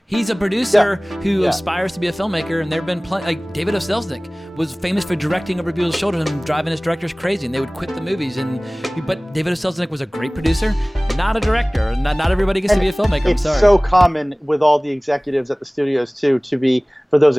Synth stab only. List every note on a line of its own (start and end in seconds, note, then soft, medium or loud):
0.13 0.59 G3 medium
0.13 0.59 D4 medium
0.13 0.59 E4 loud
0.63 1.07 G3 medium
0.63 1.07 D4 medium
0.63 1.07 E4 medium
1.10 1.40 G3 medium
1.10 1.40 D4 medium
1.10 1.40 E4 medium
2.39 2.69 G3 medium
2.39 2.69 D4 medium
2.39 2.69 E4 medium
2.71 3.17 F3 medium
2.71 3.17 D4 medium
2.71 3.17 E4 loud
3.21 3.65 F3 medium
3.21 3.65 D4 medium
3.21 3.65 E4 medium
3.68 3.98 F3 medium
3.68 3.98 D4 medium
3.68 3.98 E4 medium
4.97 5.27 F3 medium
4.97 5.27 D4 medium
4.97 5.28 E4 medium
5.29 5.75 G3 medium
5.29 5.75 D4 medium
5.29 5.75 E4 loud
5.79 6.23 G3 medium
5.79 6.23 D4 medium
5.79 6.23 E4 medium
6.26 6.56 G3 medium
6.26 6.56 D4 medium
6.26 6.57 E4 medium
7.55 7.85 G3 medium
7.55 7.85 D4 medium
7.55 7.86 E4 medium
7.88 8.33 B3 medium
7.88 8.33 C4 medium
7.88 8.33 A4 loud
8.37 8.81 B3 medium
8.37 8.81 C4 medium
8.37 8.81 A4 medium
8.84 9.14 B3 medium
8.84 9.14 C4 medium
8.84 9.15 A4 medium
10.13 10.43 B3 medium
10.13 10.43 C4 medium
10.13 10.44 A4 medium
10.45 10.91 D4 medium
10.45 10.91 E4 medium
10.45 10.91 G4 loud
10.95 11.39 D4 medium
10.95 11.39 E4 medium
10.95 11.39 G4 medium
11.42 11.72 D4 medium
11.42 11.73 E4 medium
11.42 11.73 G4 medium
12.72 13.01 D4 medium
12.72 13.02 E4 medium
12.72 13.02 G4 medium
13.04 13.49 D4 medium
13.04 13.49 E4 medium
13.04 13.49 F4 loud
13.53 13.97 D4 medium
13.53 13.97 E4 medium
13.53 13.97 F4 medium
14.00 14.05 D4 medium
14.00 14.05 E4 medium
14.00 14.05 F4 medium